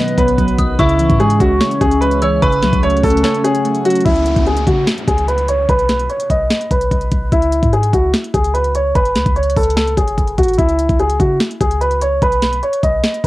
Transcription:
Already playing: B2 D#3 F#3 B3 B4 D#5 F#5 F#6
0.08 closed hi-hat
0.18 B1 B3 B4, kick, closed hi-hat
0.28 closed hi-hat
0.38 B1 F#3, kick, closed hi-hat
0.48 closed hi-hat
0.58 B1 D#3 D#6, kick, closed hi-hat
0.79 C#2 C#3 C#4 E4 G#4 E5 C#6, kick, closed hi-hat
0.89 closed hi-hat
0.99 E3, closed hi-hat
1.10 G#2, kick, closed hi-hat
1.20 G#3 G#4, closed hi-hat
1.30 closed hi-hat
1.40 C#2 C#4 F#4, kick, closed hi-hat
1.61 C#5, snare, closed hi-hat
1.71 closed hi-hat
1.81 C#2 C#4 G#4, kick, closed hi-hat
1.91 closed hi-hat
2.01 G#3 B4, closed hi-hat
2.11 closed hi-hat
2.22 E3 C#5 E6, closed hi-hat
2.42 F#1 C#3 F#3 A3 B4 F#5 C#6, kick, closed hi-hat
2.52 closed hi-hat
2.62 C#2 F#3, snare, closed hi-hat
2.73 C#2, kick, closed hi-hat
2.83 A3 C#5, closed hi-hat
2.90 closed hi-hat
2.97 closed hi-hat
3.04 C#2 C#4 A4, kick, closed hi-hat, open hi-hat
3.10 closed hi-hat
3.17 closed hi-hat
3.23 A4 C#5, snare, closed hi-hat
3.35 closed hi-hat
3.44 C#4 G#4, closed hi-hat
3.55 closed hi-hat
3.65 A3, closed hi-hat
3.75 closed hi-hat
3.85 F#3 F#4, closed hi-hat
3.90 closed hi-hat
3.95 closed hi-hat
4.00 closed hi-hat
4.05 C#2 E4, kick, closed hi-hat, downlifter
4.16 closed hi-hat
4.26 closed hi-hat
4.36 C#2, kick, closed hi-hat
4.46 G#4, closed hi-hat
4.57 closed hi-hat
4.67 C#3 F#4, kick, closed hi-hat
4.87 snare, closed hi-hat
4.98 closed hi-hat
5.07 C#2 G#4, kick, closed hi-hat
5.18 closed hi-hat
5.28 B4, closed hi-hat
5.38 closed hi-hat
5.48 C#5, closed hi-hat
5.69 B1 B4, kick, closed hi-hat
5.79 closed hi-hat
5.89 snare, closed hi-hat
5.99 closed hi-hat
6.10 C#5, closed hi-hat
6.20 closed hi-hat
6.30 B1 D#5, kick, closed hi-hat
6.50 snare, closed hi-hat
6.61 closed hi-hat
6.71 B1 B4, kick, closed hi-hat
6.81 closed hi-hat
6.91 B1, kick, closed hi-hat
7.01 closed hi-hat
7.12 B1, kick, closed hi-hat
7.32 C#2 E4, kick, closed hi-hat
7.42 closed hi-hat
7.52 closed hi-hat
7.63 G#2, kick, closed hi-hat
7.73 G#4, closed hi-hat
7.83 closed hi-hat
7.93 C#2 F#4, kick, closed hi-hat
8.14 snare, closed hi-hat
8.24 closed hi-hat
8.34 C#2 G#4, kick, closed hi-hat
8.44 closed hi-hat
8.54 B4, closed hi-hat
8.64 closed hi-hat
8.75 C#5, closed hi-hat
8.95 F#1 B4, kick, closed hi-hat
9.05 closed hi-hat
9.15 C#2, snare, closed hi-hat
9.26 C#2, kick, closed hi-hat
9.36 C#5, closed hi-hat
9.43 closed hi-hat
9.50 closed hi-hat
9.57 C#2 A4, kick, closed hi-hat, open hi-hat
9.63 closed hi-hat
9.70 closed hi-hat
9.76 A4, snare, closed hi-hat
9.88 closed hi-hat
9.97 F#1 G#4, kick, closed hi-hat
10.08 closed hi-hat
10.18 F#1, kick, closed hi-hat
10.28 closed hi-hat
10.38 A1 F#4, kick, closed hi-hat
10.43 closed hi-hat
10.48 closed hi-hat
10.54 closed hi-hat
10.58 C#2 E4, kick, closed hi-hat
10.69 closed hi-hat
10.79 closed hi-hat
10.89 C#2, kick, closed hi-hat
10.99 G#4, closed hi-hat
11.10 closed hi-hat
11.20 C#3 F#4, kick, closed hi-hat
11.40 snare, closed hi-hat
11.51 closed hi-hat
11.60 C#2 G#4, kick, closed hi-hat
11.71 closed hi-hat
11.81 B4, closed hi-hat
11.91 closed hi-hat
12.01 C#5, closed hi-hat
12.22 B1 B4, kick, closed hi-hat
12.32 closed hi-hat
12.42 snare, closed hi-hat
12.53 closed hi-hat
12.63 C#5, closed hi-hat
12.73 closed hi-hat
12.83 B1 D#5, kick, closed hi-hat
13.04 snare, closed hi-hat
13.14 closed hi-hat

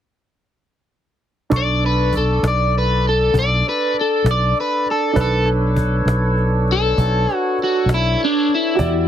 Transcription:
1.50 B1 D4 A4 D5 C#6, cajon bass
1.57 D5
1.83 B4, cajon slap
2.13 cajon bass
2.17 A4
2.43 B1, cajon slap
2.48 D5
2.74 cajon slap
2.78 B4
3.04 cajon slap
3.09 A4
3.33 B1, cajon bass, cajon slap
3.39 D5
3.64 cajon slap
3.69 B4
3.94 cajon slap
4.01 A4
4.24 B1, cajon slap
4.31 D5
4.56 cajon slap
4.60 B4
4.86 cajon slap
4.91 A4
5.13 B1 D#3 D4 A4 B4 D5, cajon bass
5.21 A4
5.45 D4 A4 C#5, cajon slap
5.76 cajon bass
6.05 B1, cajon slap
6.37 cajon slap
6.68 cajon slap
6.72 A4
6.98 B1, cajon bass
7.29 cajon slap
7.36 F#4
7.58 cajon slap
7.63 F#4
7.86 B1, cajon slap
7.94 E4
8.18 cajon slap
8.24 D4
8.49 cajon slap
8.54 E4
8.75 E2 G#3 F#4 G4 D5, cajon bass
8.80 E4

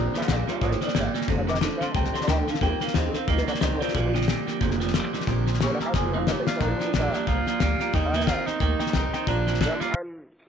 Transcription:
Already playing: A#2 D3 F3 G3 A#3 C4 D4 G4 D5 A#5
0.13 A#2 F3 G3 A#3 D4 G4 G#4 F5, muted upright bass stroke, snare
0.21 snare
0.28 A#1 A#2 F3 G3 A#3 D4 G4 G#4 F5, snare, hi-hat pedal
0.47 A#2 G3 A#3 D4 F4 G4 C#5, muted upright bass stroke, snare
0.61 G#1 A#2 F3 G3 A#3 D4 F4 G4 C#5, kick, snare
0.71 snare
0.81 A#2 F3 G3 A#3 D4 G4 D5, muted upright bass stroke, snare
0.88 snare
0.95 G1 A#2 F3 G3 A#3 D4 G4, snare, hi-hat pedal
1.14 A#2 G3 A#3 D4 G4, muted upright bass stroke, snare
1.21 snare
1.27 F1 F2 C3 D3 F3 G3 A3 C4 D4 A4, kick, snare
1.47 F2 C3 C4 D4 A4 D6, snare
1.55 snare
1.61 F2 D3 F3 A3 C4 D4 A4, snare, hi-hat pedal
1.80 F2 D3 C4 D4 A4 C6, muted upright bass stroke, snare
1.94 C2 F2 C3 A3 C4 D4 A4 G5, kick, snare
2.04 snare
2.14 F2 C3 C4 D4 A4 C6, muted upright bass stroke, snare
2.21 snare
2.27 D2 F2 D3 F3 A3 C4 D4 A4 G5, snare, hi-hat pedal
2.47 F2 D3 C4 D4 A4 F5, muted upright bass stroke, snare
2.54 snare
2.61 D#2 D#3 F3 G3 A#3 C4 G4 A#4 G5, kick, snare
2.80 D#3 A#3 C4 G4 A#4 F5, muted upright bass stroke, snare
2.87 snare
2.94 D#2 D#3 G3 C4 G4 A#4 D#5, snare, hi-hat pedal
3.13 D#3 C4 G4 A#4 F5, snare
3.27 D2 D#3 F3 G3 A#3 C4 G4 A#4 D#5, kick, snare
3.37 snare
3.47 D#3 A#3 C4 G4 A#4 D5, muted upright bass stroke, snare
3.54 snare
3.61 C2 D#3 G3 C4 G4 A#4 D#5, snare, hi-hat pedal
3.80 D#3 C4 F4 G4 A#4 D5, muted upright bass stroke, snare
3.88 snare
3.94 A#1 A#2 D3 F3 A#3 D4 G4, kick, snare
4.13 A#2 D3 F3 G3 A#3 C4 D4 G4, snare
4.21 snare
4.28 A#2 D3 F3 G3 A#3 D4 G4, snare, hi-hat pedal
4.46 A#2 F3 G3 A#3 D4 G4, muted upright bass stroke, snare
4.60 F1 A#2 D3 F3 G3 A#3 C4 D4 G4, kick, snare
4.71 snare
4.80 A#2 F3 A#3 D4 G4, snare
4.87 snare
4.94 A#2 D3 F3 G3 A#3 D4 G4, snare, hi-hat pedal
5.13 A#2 F3 G3 A#3 D4 G4, muted upright bass stroke, snare
5.20 snare
5.27 A#1 A#2 D3 F3 G3 A#3 C4 D4 G4, kick, snare
5.47 A#2 F3 A#3 D4 G4, snare
5.54 snare
5.60 A#2 D3 F3 G3 A#3 D4 G4 C#6, snare, hi-hat pedal
5.79 A#2 F3 G3 A#3 D4 G4 A#5, muted upright bass stroke, snare
5.94 F1 A#2 F3 A#3 D4 G4 G#5, kick, snare
6.13 A#2 D3 F3 G3 A#3 C4 G4 F5
6.27 A#2 D3 F3 G3 A#3 D4 G4 C#5, snare, hi-hat pedal
6.46 A#2 F3 G3 A#3 D4 F4 G4 D5, muted upright bass stroke, snare
6.60 A#1 A#2 D3 F3 A#3 D4 G4 D5 F5 A#5, kick, snare
6.79 A#2 F3 A#3 D4 G4 D5 A#5, snare
6.93 A#1 A#2 D3 F3 G3 A#3 D4 G4 D5, kick, snare, hi-hat pedal
7.12 A#2 F3 G3 A#3 D4 G4 D5 F5 A#5, snare
7.27 C2 A#2 F3 A#3 D4 F4 G4 D5 F5 A#5, kick, snare
7.46 A#2 F3 A#3 D4 G4 D5 F5 A#5, muted upright bass stroke, snare
7.60 D2 A#2 D3 F3 G3 A#3 D4 G4 D5 F5 A#5, kick, snare, hi-hat pedal
7.79 A#2 F3 G3 A#3 D4 G4 D5 F5 A#5, muted upright bass stroke, snare
7.93 D#2 C3 D#3 A#3 D#4 G4 A#4 D#5 G5 A#5, kick, snare
8.12 D#3 A#3 D#4 G4 A#4 G5 A#5, snare
8.20 snare
8.26 C3 D#3 A#3 C4 D#4 F4 G4 A#4 D#5 G5 A#5, kick, snare, hi-hat pedal
8.46 D#3 A#3 C4 D#4 G4 A#4 D#5 G5 A#5, muted upright bass stroke, snare
8.59 D2 D#3 A#3 D#4 G4 A#4 D#5 G5 A#5, kick, snare
8.79 D#3 A#3 D#4 G4 A#4 D#5 G5 A#5, muted upright bass stroke, snare
8.86 snare
8.93 C2 C3 D#3 A#3 C4 D#4 G4 A#4 D#5 G5 A#5, kick, snare, hi-hat pedal
9.13 D#3 A#3 C4 D#4 G4 A#4 D#5 G5 A#5, muted upright bass stroke, snare
9.26 A#1 A#2 F3 A#3 D4 F4 G4 D5 F5 A#5, kick, snare
9.46 A#2 F3 D4 G4 D5 F5 A#5, snare
9.54 snare
9.60 A#2 G3 A#3 D4 F4 G4 D5 F5, kick, snare, hi-hat pedal
9.79 A#2 G3 D4 F4 G4 D5 F5 A#5, muted upright bass stroke, snare

